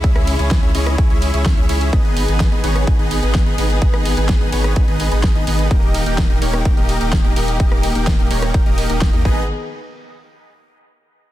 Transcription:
<<
  \new Staff \with { instrumentName = "Supersaw synth" } { \time 4/4 \key gis \minor \tempo 4 = 127 <cis' e' gis' cis'' e''>8. <cis' e' gis' cis'' gis''>8 <cis' e' gis' cis'' e''>16 <cis' e' gis' cis'' dis''>8 <cis' gis' gis''>16 <cis' e' gis' cis'' e''>8 <cis' e' gis' cis'' e''>8 <cis' e' gis' cis'' e''>16 <cis' e' gis' cis'' e''>8 | <b dis' b' dis''>8. <b dis' gis' b' gis''>8 <b dis' gis' b' dis''>16 <b dis' gis' b' cis''>8 <b dis' gis' b'>16 <b dis' gis' b' dis''>8 <b dis' gis' b' dis''>8 <b dis' gis' b' dis''>16 <b dis' gis' b' dis''>8 | <b dis' gis' dis''>8. <b dis' gis' b' gis''>8 <b dis' gis' b' dis''>16 <b dis' gis' b' cis''>8 <b dis' gis' b' gis''>16 <b dis' gis' b' dis''>8 <b dis' gis' b' dis''>8 <b dis' gis' b' dis''>16 <b dis' gis' b' dis''>8 | <ais dis' g' ais' dis''>8. <ais dis' g' ais' g''>8 <ais dis' g' ais' dis''>16 <ais dis' g' ais' cis''>8 r16 <ais dis' g' ais' dis''>8 <ais dis' g' ais' dis''>8 <ais dis' g' ais' dis''>16 <ais dis' g' ais' dis''>8 |
<ais dis' g' ais' dis''>8. <ais dis' g' ais' g''>8 <ais dis' g' ais' dis''>16 <ais dis' g' ais' cis''>8 <ais dis' g' ais' g''>16 <ais dis' g' ais' dis''>8 <ais dis' g' ais' dis''>8 <ais dis' g' ais' dis''>16 <b dis' gis' b' dis''>8 | r1 | }
  \new Staff \with { instrumentName = "String section" } { \time 4/4 \key gis \minor << { <gis e'>1 | <b gis'>1~ | <b gis'>1 | <ais g'>1~ |
<ais g'>2.~ <ais g'>8 <dis b gis'>8 | r1 | } \\ { cis1 | dis1~ | dis1~ | dis1~ |
dis2.~ dis8 r8 | r1 | } >> }
  \new Staff \with { instrumentName = "Sub bass" } { \clef bass \time 4/4 \key gis \minor cis,8. cis,8 cis,16 cis,8 cis,16 cis,8 cis,8 cis,16 cis,8 | gis,,8. gis,,8 gis,,16 gis,,8 gis,,16 gis,,8 gis,,8 gis,,16 gis,,8 | gis,,8. gis,,8 gis,,16 gis,,8 gis,,16 gis,,8 gis,,8 gis,,16 gis,,8 | dis,,8. dis,,8 dis,,16 dis,,8 dis,,16 dis,,8 dis,,8 dis,,16 dis,,8 |
dis,,8. dis,,8 dis,,16 dis,,8 dis,,16 dis,,8 dis,,8 dis,16 gis,,8 | r1 | }
  \new DrumStaff \with { instrumentName = "Drums" } \drummode { \time 4/4 <hh bd cymr>16 <hh ss>16 <hho cymr>16 hh16 <hh bd cymr sn>16 hh16 <hho cymr>16 <hh ss>16 <hh bd cymr>16 hh16 <hho cymr>16 hh16 <hho bd cymr sn>16 hh16 <hho cymr>16 hh16 | <hh bd cymr>16 hh16 <hho cymr>16 hh16 <hh bd cymr sn>16 hh16 <hho cymr>16 <hh ss>16 <hh bd cymr>16 hh16 <hho cymr>16 hh16 <hh bd cymr sn>16 hh16 <hho cymr>16 hh16 | <hh bd cymr>16 <hh ss>16 <hho cymr>16 hh16 <hh bd cymr sn>16 hh16 <hho cymr>16 <hh ss>16 <hh bd cymr>16 hh16 <hho cymr>16 hh16 <hho bd cymr sn>16 hh16 <hho cymr>16 hh16 | <hh bd cymr>16 hh16 <hho cymr>16 hh16 <hh bd cymr sn>16 hh16 <hho cymr>16 <hh ss>16 <hh bd cymr>16 hh16 <hho cymr>16 hh16 <hh bd cymr sn>16 hh16 <hho cymr>16 hh16 |
<hh bd cymr>16 <hh ss>16 <hho cymr>16 hh16 <hh bd cymr sn>16 hh16 <hho cymr>16 <hh ss>16 <hh bd cymr>16 hh16 <hho cymr>16 hh16 <hho bd cymr sn>16 hh16 bd8 | r4 r4 r4 r4 | }
>>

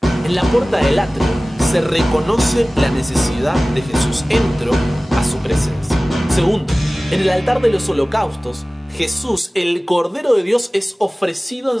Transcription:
<<
  \new Staff \with { instrumentName = "Fingered electric bass" } { \clef bass \time 4/4 \key d \minor \tempo 4 = 153 a,,8 a,,8 a,,8 g,8 a,,8 a,,8 e,,8 a,8 | a,,4 a,,8 a,,8 a,,8 a,,8 a,,8 cis,8 | d,8 d,8 d,8 cis8 d,8 d,8 f,,8 g,,8 | g,,4 g,,8 g,,8 g,,8 g,,8 g,,8 e,8 |
d,8 r8 d,2.~ | d,1 | }
  \new DrumStaff \with { instrumentName = "Drums" } \drummode { \time 4/4 <hho bd sn>4 <hho bd sn>4 <hho bd sn>4 <hho bd sn>4 | <hho bd sn>4 <hho bd sn>4 <hho bd sn>4 <hho bd sn>4 | <hho bd sn>4 <hho bd sn>4 <hho bd sn>4 <hho bd sn>4 | <hho bd sn>4 <hho bd sn>4 <bd sn>4 <bd sn>8 sn8 |
<bd sn>4 <cymc bd>4 r4 r4 | r4 r4 r4 r4 | }
>>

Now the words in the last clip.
en la puerta del atrio se reconoce la necesidad de Jesús. Entro a su presencia. Segundo, en el altar de los holocaustos, Jesús, el Cordero de Dios, es ofrecido en